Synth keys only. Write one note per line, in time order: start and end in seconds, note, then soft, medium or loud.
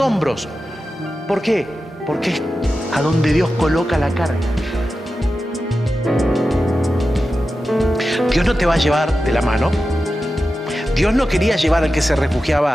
0.00 0.03 D#3 medium
0.00 0.97 D#3 medium
0.00 0.04 D#4 medium
0.00 0.06 G4 medium
0.00 0.07 D5 medium
0.00 0.09 F5 medium
0.04 0.98 D#4 medium
0.04 0.99 G4 medium
0.04 1.00 D5 medium
0.09 1.00 F5 medium
0.99 2.59 D#3 medium
0.99 2.59 D#4 medium
0.99 2.60 G4 medium
1.04 2.61 D5 medium
1.04 2.62 F5 loud
2.62 3.56 A#3 medium
2.62 3.56 F4 medium
2.62 3.57 G#4 medium
2.66 3.58 C5 medium
2.66 3.59 D#5 medium
3.58 4.69 A#3 medium
3.58 4.70 F4 medium
3.58 4.71 G#4 medium
3.62 4.72 C5 medium
3.62 4.72 D5 loud
4.73 5.18 A#3 medium
4.73 5.18 F4 medium
4.73 5.19 G#4 medium
4.73 5.19 C5 medium
4.73 5.19 D#5 medium
5.19 6.14 A#3 medium
5.19 6.14 F4 medium
5.19 6.15 G#4 medium
5.24 6.16 C5 medium
5.24 6.17 D#5 medium
6.16 7.27 A#3 loud
6.16 7.28 F4 medium
6.16 7.29 G#4 medium
6.21 7.30 C5 medium
6.21 7.31 D5 loud
7.30 7.75 A#3 medium
7.30 7.76 F4 medium
7.30 7.76 G#4 medium
7.30 7.77 C5 medium
7.30 7.77 D#5 medium
7.77 8.72 D#3 medium
7.77 8.72 D#4 medium
7.77 8.73 G4 medium
7.82 8.74 D5 medium
7.82 8.75 F5 medium
8.74 9.86 D#3 loud
8.74 9.87 D#4 medium
8.74 9.87 G4 medium
8.79 9.88 D5 medium
8.79 9.89 F5 loud
9.89 10.34 D#3 medium
9.89 10.34 D#4 medium
9.89 10.35 G4 medium
9.89 10.35 D5 medium
9.89 10.35 F5 medium
10.35 11.30 D#3 medium
10.35 11.31 D#4 medium
10.35 11.32 G5 medium
10.40 11.32 D5 medium
10.40 11.33 F5 medium
11.32 12.11 D#3 medium
11.32 12.12 D#4 medium
11.32 12.13 G4 medium
11.37 12.14 D#5 medium
11.37 12.14 F5 loud
12.14 12.58 D#3 medium
12.14 12.58 D#4 medium
12.14 12.58 G4 medium
12.19 12.58 D#5 medium
12.19 12.58 F5 loud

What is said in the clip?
hombros. ¿Por qué? Porque es a donde Dios coloca la carga. Dios no te va a llevar de la mano. Dios no quería llevar al que se refugiaba